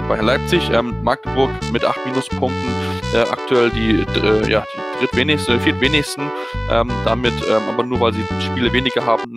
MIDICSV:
0, 0, Header, 1, 4, 480
1, 0, Start_track
1, 0, Key_signature, 2, "major"
1, 0, Tempo, 351906
1, 286, Time_signature, 4, 2, 24, 8
1, 12612, End_track
2, 0, Start_track
2, 0, Title_t, "Trumpet"
2, 0, Program_c, 0, 56
2, 31, Note_on_c, 0, 69, 98
2, 1663, Note_off_c, 0, 69, 0
2, 1719, Note_on_c, 0, 69, 87
2, 1828, Note_off_c, 0, 69, 0
2, 1959, Note_on_c, 0, 66, 87
2, 2185, Note_off_c, 0, 66, 0
2, 2203, Note_on_c, 0, 69, 101
2, 2312, Note_off_c, 0, 69, 0
2, 2439, Note_on_c, 0, 73, 92
2, 2888, Note_off_c, 0, 73, 0
2, 2908, Note_on_c, 0, 71, 96
2, 3020, Note_off_c, 0, 71, 0
2, 3136, Note_on_c, 0, 69, 85
2, 3250, Note_off_c, 0, 69, 0
2, 3384, Note_on_c, 0, 69, 109
2, 4063, Note_off_c, 0, 69, 0
2, 4120, Note_on_c, 0, 71, 109
2, 4420, Note_off_c, 0, 71, 0
2, 4433, Note_on_c, 0, 71, 96
2, 4508, Note_off_c, 0, 71, 0
2, 4603, Note_on_c, 0, 69, 85
2, 4711, Note_off_c, 0, 69, 0
2, 4830, Note_on_c, 0, 67, 85
2, 5506, Note_off_c, 0, 67, 0
2, 5550, Note_on_c, 0, 71, 101
2, 5795, Note_on_c, 0, 67, 99
2, 5816, Note_off_c, 0, 71, 0
2, 6028, Note_off_c, 0, 67, 0
2, 6036, Note_on_c, 0, 69, 94
2, 6103, Note_off_c, 0, 69, 0
2, 6192, Note_on_c, 0, 74, 76
2, 6274, Note_on_c, 0, 73, 96
2, 6295, Note_off_c, 0, 74, 0
2, 6744, Note_on_c, 0, 71, 93
2, 6764, Note_off_c, 0, 73, 0
2, 6986, Note_off_c, 0, 71, 0
2, 6995, Note_on_c, 0, 69, 94
2, 7105, Note_off_c, 0, 69, 0
2, 7234, Note_on_c, 0, 69, 93
2, 7909, Note_off_c, 0, 69, 0
2, 7957, Note_on_c, 0, 71, 105
2, 8258, Note_off_c, 0, 71, 0
2, 8277, Note_on_c, 0, 66, 70
2, 8425, Note_off_c, 0, 66, 0
2, 8433, Note_on_c, 0, 69, 83
2, 8674, Note_on_c, 0, 71, 94
2, 8695, Note_off_c, 0, 69, 0
2, 9181, Note_off_c, 0, 71, 0
2, 9394, Note_on_c, 0, 71, 93
2, 9623, Note_off_c, 0, 71, 0
2, 9636, Note_on_c, 0, 67, 90
2, 9746, Note_off_c, 0, 67, 0
2, 9874, Note_on_c, 0, 69, 103
2, 10096, Note_off_c, 0, 69, 0
2, 10104, Note_on_c, 0, 73, 98
2, 10561, Note_off_c, 0, 73, 0
2, 10832, Note_on_c, 0, 69, 83
2, 10943, Note_off_c, 0, 69, 0
2, 11076, Note_on_c, 0, 69, 98
2, 11751, Note_off_c, 0, 69, 0
2, 11795, Note_on_c, 0, 71, 95
2, 12098, Note_off_c, 0, 71, 0
2, 12120, Note_on_c, 0, 71, 81
2, 12194, Note_off_c, 0, 71, 0
2, 12278, Note_on_c, 0, 69, 82
2, 12388, Note_off_c, 0, 69, 0
2, 12524, Note_on_c, 0, 67, 91
2, 12612, Note_off_c, 0, 67, 0
2, 12612, End_track
3, 0, Start_track
3, 0, Title_t, "Transistor combo organ"
3, 0, Program_c, 1, 18
3, 0, Note_on_c, 1, 62, 73
3, 0, Note_on_c, 1, 66, 63
3, 0, Note_on_c, 1, 71, 79
3, 139, Note_off_c, 1, 62, 0
3, 142, Note_off_c, 1, 66, 0
3, 145, Note_off_c, 1, 71, 0
3, 756, Note_on_c, 1, 62, 88
3, 763, Note_on_c, 1, 66, 74
3, 765, Note_on_c, 1, 69, 100
3, 1097, Note_off_c, 1, 62, 0
3, 1101, Note_off_c, 1, 66, 0
3, 1102, Note_off_c, 1, 69, 0
3, 1722, Note_on_c, 1, 62, 81
3, 1724, Note_on_c, 1, 66, 77
3, 1729, Note_on_c, 1, 69, 97
3, 2060, Note_off_c, 1, 62, 0
3, 2061, Note_off_c, 1, 66, 0
3, 2063, Note_off_c, 1, 69, 0
3, 2674, Note_on_c, 1, 62, 75
3, 2680, Note_on_c, 1, 66, 71
3, 2690, Note_on_c, 1, 69, 85
3, 3016, Note_off_c, 1, 62, 0
3, 3019, Note_off_c, 1, 66, 0
3, 3024, Note_off_c, 1, 69, 0
3, 3640, Note_on_c, 1, 62, 72
3, 3644, Note_on_c, 1, 66, 66
3, 3651, Note_on_c, 1, 69, 85
3, 3979, Note_off_c, 1, 62, 0
3, 3981, Note_off_c, 1, 66, 0
3, 3984, Note_off_c, 1, 69, 0
3, 4596, Note_on_c, 1, 62, 74
3, 4601, Note_on_c, 1, 66, 70
3, 4607, Note_on_c, 1, 71, 81
3, 4936, Note_off_c, 1, 62, 0
3, 4939, Note_off_c, 1, 66, 0
3, 4942, Note_off_c, 1, 71, 0
3, 5555, Note_on_c, 1, 62, 73
3, 5558, Note_on_c, 1, 67, 62
3, 5562, Note_on_c, 1, 71, 73
3, 5896, Note_off_c, 1, 62, 0
3, 5897, Note_off_c, 1, 67, 0
3, 5899, Note_off_c, 1, 71, 0
3, 6515, Note_on_c, 1, 62, 79
3, 6521, Note_on_c, 1, 66, 69
3, 6524, Note_on_c, 1, 69, 92
3, 6856, Note_off_c, 1, 62, 0
3, 6859, Note_off_c, 1, 66, 0
3, 6861, Note_off_c, 1, 69, 0
3, 7474, Note_on_c, 1, 62, 76
3, 7483, Note_on_c, 1, 66, 70
3, 7485, Note_on_c, 1, 69, 83
3, 7815, Note_off_c, 1, 62, 0
3, 7820, Note_off_c, 1, 66, 0
3, 7821, Note_off_c, 1, 69, 0
3, 8435, Note_on_c, 1, 62, 70
3, 8442, Note_on_c, 1, 66, 76
3, 8448, Note_on_c, 1, 71, 86
3, 8776, Note_off_c, 1, 62, 0
3, 8780, Note_off_c, 1, 66, 0
3, 8782, Note_off_c, 1, 71, 0
3, 9398, Note_on_c, 1, 62, 77
3, 9399, Note_on_c, 1, 67, 71
3, 9404, Note_on_c, 1, 71, 74
3, 9737, Note_off_c, 1, 62, 0
3, 9738, Note_off_c, 1, 67, 0
3, 9740, Note_off_c, 1, 71, 0
3, 10351, Note_on_c, 1, 62, 72
3, 10356, Note_on_c, 1, 66, 73
3, 10365, Note_on_c, 1, 69, 79
3, 10694, Note_off_c, 1, 62, 0
3, 10697, Note_off_c, 1, 66, 0
3, 10702, Note_off_c, 1, 69, 0
3, 11321, Note_on_c, 1, 62, 72
3, 11326, Note_on_c, 1, 66, 69
3, 11333, Note_on_c, 1, 69, 80
3, 11660, Note_off_c, 1, 62, 0
3, 11662, Note_off_c, 1, 66, 0
3, 11665, Note_off_c, 1, 69, 0
3, 12280, Note_on_c, 1, 62, 78
3, 12285, Note_on_c, 1, 66, 64
3, 12292, Note_on_c, 1, 71, 89
3, 12612, Note_off_c, 1, 62, 0
3, 12612, Note_off_c, 1, 66, 0
3, 12612, Note_off_c, 1, 71, 0
3, 12612, End_track
4, 0, Start_track
4, 0, Title_t, "Fingered electric bass"
4, 0, Program_c, 2, 33
4, 0, Note_on_c, 2, 33, 85
4, 191, Note_off_c, 2, 33, 0
4, 288, Note_on_c, 2, 38, 88
4, 1055, Note_off_c, 2, 38, 0
4, 1248, Note_on_c, 2, 33, 92
4, 1439, Note_off_c, 2, 33, 0
4, 1726, Note_on_c, 2, 33, 81
4, 2110, Note_off_c, 2, 33, 0
4, 2202, Note_on_c, 2, 38, 81
4, 2395, Note_off_c, 2, 38, 0
4, 3166, Note_on_c, 2, 42, 90
4, 3549, Note_off_c, 2, 42, 0
4, 3648, Note_on_c, 2, 42, 88
4, 4031, Note_off_c, 2, 42, 0
4, 4126, Note_on_c, 2, 35, 89
4, 4318, Note_off_c, 2, 35, 0
4, 5079, Note_on_c, 2, 31, 94
4, 5465, Note_off_c, 2, 31, 0
4, 5563, Note_on_c, 2, 35, 86
4, 5948, Note_off_c, 2, 35, 0
4, 6038, Note_on_c, 2, 38, 99
4, 6233, Note_off_c, 2, 38, 0
4, 7000, Note_on_c, 2, 42, 102
4, 7386, Note_off_c, 2, 42, 0
4, 7482, Note_on_c, 2, 42, 89
4, 7867, Note_off_c, 2, 42, 0
4, 7961, Note_on_c, 2, 35, 90
4, 8155, Note_off_c, 2, 35, 0
4, 8923, Note_on_c, 2, 31, 94
4, 9308, Note_off_c, 2, 31, 0
4, 9400, Note_on_c, 2, 35, 90
4, 9786, Note_off_c, 2, 35, 0
4, 9886, Note_on_c, 2, 38, 93
4, 10078, Note_off_c, 2, 38, 0
4, 10844, Note_on_c, 2, 42, 87
4, 11229, Note_off_c, 2, 42, 0
4, 11325, Note_on_c, 2, 42, 93
4, 11709, Note_off_c, 2, 42, 0
4, 11807, Note_on_c, 2, 35, 91
4, 11999, Note_off_c, 2, 35, 0
4, 12612, End_track
0, 0, End_of_file